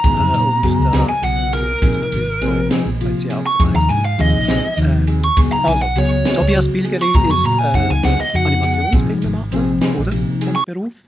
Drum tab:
RD |xxxxxx|xxxxxx|xxxxxx|xxxxxx|
SD |---o--|---o--|---o--|---o--|
BD |o-o---|o-----|o-----|o-----|

RD |xxxxxx|xxxxxx|
SD |---o--|---o--|
BD |o-o---|o-----|